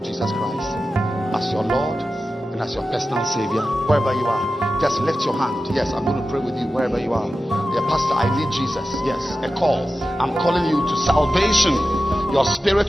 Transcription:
0.00 12.55 F2 medium
0.00 12.55 C3 medium
0.21 0.51 B5 medium
0.21 tabla tin medium
0.21 tabla ge medium
0.51 0.61 B5 medium
0.58 0.98 A5 medium
0.58 tabla na soft
0.77 tabla ke medium
0.96 1.72 F#5 medium
0.96 tabla na medium
0.96 tabla ge medium
1.32 tabla te medium
1.51 tabla ge soft
1.70 2.43 F5 medium
1.70 tabla na medium
2.43 tabla tin medium
2.79 3.17 F#5 medium
3.15 3.52 A5 medium
3.15 tabla na medium
3.50 3.60 C#6 medium
3.58 3.66 E6 medium
3.64 3.90 C#6 medium
3.88 4.58 C6 medium
3.88 tabla tin medium
3.88 tabla ge medium
4.25 tabla na medium
4.43 tabla ke soft
4.59 5.18 C#6 loud
4.59 tabla na medium
4.59 tabla ge medium
4.98 tabla ge soft
5.16 5.73 B5 medium
5.34 tabla te medium
5.52 tabla te medium
5.70 6.10 A5 medium
5.70 tabla ke medium
5.89 tabla te soft
6.07 7.16 F#5 medium
6.07 tabla tin medium
6.07 tabla ge medium
6.79 tabla te medium
6.98 tabla te medium
7.15 tabla ke medium
7.33 tabla te medium
7.50 7.69 C#6 medium
7.50 tabla tin medium
7.50 tabla ge medium
7.67 8.21 C6 medium
8.19 8.39 B5 medium
8.19 tabla na medium
8.19 tabla ge medium
8.38 8.57 C6 medium
8.56 8.75 C#6 medium
8.56 tabla ge soft
8.73 8.91 B5 medium
8.91 9.02 B5 medium
8.91 tabla te medium
9.02 9.30 C6 medium
9.12 tabla te medium
9.28 9.49 A5 medium
9.28 tabla ke medium
9.48 9.65 F5 medium
9.48 tabla te soft
9.65 tabla tin medium
10.01 10.39 F#5 medium
10.01 tabla na soft
10.36 10.72 A5 medium
10.36 tabla na medium
10.72 11.05 C#6 medium
11.07 11.78 C6 medium
11.07 tabla tin medium
11.07 tabla ge medium
11.42 tabla na medium
11.77 12.30 C#6 medium
11.77 tabla te medium
11.94 tabla te medium
12.12 tabla ke medium
12.29 12.55 B5 medium
12.29 tabla te soft
12.47 tabla na medium
12.47 tabla ge medium

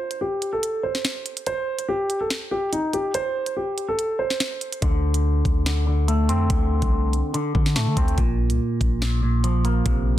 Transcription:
0.00 0.18 C5 medium
0.11 closed hi-hat medium
0.21 0.51 G4 medium
0.42 closed hi-hat medium
0.53 0.82 A4 medium
0.63 closed hi-hat medium
0.83 1.43 C5 medium
0.95 snare medium
1.05 snare loud
1.05 closed hi-hat medium
1.26 closed hi-hat medium
1.37 closed hi-hat medium
1.46 1.86 C5 loud
1.46 closed hi-hat medium
1.79 closed hi-hat medium
1.88 2.19 G4 medium
2.10 closed hi-hat medium
2.21 2.29 A4 medium
2.30 snare loud
2.30 closed hi-hat medium
2.51 2.69 G4 medium
2.72 2.90 D#4 medium
2.72 closed hi-hat medium
2.93 3.11 G4 medium
2.93 closed hi-hat medium
3.14 3.54 C5 loud
3.14 closed hi-hat medium
3.46 closed hi-hat medium
3.56 3.87 G4 medium
3.78 closed hi-hat medium
3.88 4.17 A4 medium
3.99 closed hi-hat medium
4.19 4.78 C5 medium
4.30 snare medium
4.40 snare loud
4.40 closed hi-hat medium
4.61 closed hi-hat medium
4.72 closed hi-hat medium
4.82 5.43 D2 loud
4.82 5.65 D3 medium
4.82 kick loud
4.82 closed hi-hat medium
5.14 closed hi-hat medium
5.45 6.30 D2 loud
5.45 kick medium
5.45 closed hi-hat medium
5.66 5.86 D3 medium
5.66 snare loud
5.66 closed hi-hat medium
5.87 6.49 D3 medium
6.08 7.13 A3 medium
6.08 closed hi-hat medium
6.29 6.49 F2 loud
6.29 7.34 C4 medium
6.29 closed hi-hat medium
6.50 6.81 D2 loud
6.50 7.33 D3 medium
6.50 kick loud
6.50 closed hi-hat medium
6.82 7.22 C2 loud
6.82 kick loud
6.82 closed hi-hat medium
7.13 closed hi-hat medium
7.34 7.54 D3 medium
7.34 closed hi-hat medium
7.55 8.18 D3 medium
7.55 7.77 D3 loud
7.55 kick medium
7.66 snare medium
7.76 7.88 A2 loud
7.76 8.18 A3 medium
7.76 snare loud
7.76 closed hi-hat medium
7.87 7.96 D3 loud
7.97 8.17 D2 loud
7.97 8.18 C4 medium
7.97 kick loud
7.97 closed hi-hat medium
8.08 closed hi-hat medium
8.18 8.51 A#1 loud
8.18 9.01 A#2 loud
8.18 kick loud
8.18 closed hi-hat medium
8.50 8.59 C2 medium
8.50 closed hi-hat medium
8.81 9.82 A#1 loud
8.81 kick medium
8.81 closed hi-hat medium
9.02 9.22 A#2 medium
9.02 snare loud
9.02 closed hi-hat medium
9.23 10.19 A#2 medium
9.44 10.19 F3 medium
9.44 closed hi-hat medium
9.65 10.19 A#3 medium
9.65 closed hi-hat medium
9.86 10.16 A#1 loud
9.86 10.19 C3 medium
9.86 kick loud
9.86 closed hi-hat medium

